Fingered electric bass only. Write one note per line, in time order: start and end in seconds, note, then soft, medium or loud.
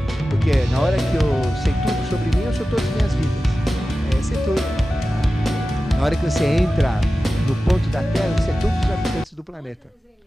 0.00 0.24 F#1 medium
0.31 0.50 A1 medium
0.53 0.72 B1 loud
0.76 1.14 B1 medium
1.20 1.40 G#1 medium
1.43 1.62 F#1 medium
1.65 2.03 B1 medium
2.11 2.29 A1 medium
2.33 2.61 B1 loud
2.66 2.76 G#1 medium
2.78 2.97 F#1 medium
3.00 3.19 B1 medium
3.22 3.41 F#1 loud
3.45 3.64 A1 medium
3.67 3.86 B1 medium
3.89 4.27 D2 medium
4.34 4.72 D2 loud
4.79 4.98 D2 loud
5.02 5.21 A1 medium
5.24 5.62 A1 medium
5.69 5.88 C#2 medium
5.91 6.20 D2 loud
6.25 6.34 D2 medium
6.36 6.55 A1 medium
6.58 6.77 G#1 medium
6.80 7.00 A1 medium
7.03 7.22 E1 medium
7.25 7.45 G#1 medium
7.48 7.67 A1 medium
7.70 7.90 A1 loud
7.93 8.31 A1 medium
8.38 8.57 E1 medium
8.60 8.79 E2 medium
8.83 9.21 A2 medium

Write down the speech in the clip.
Porque na hora que eu sei tudo sobre mim, eu sou todas as minhas vidas. É ser tudo. É. Na hora que você entra no ponto da Terra, você é todos os habitantes do planeta.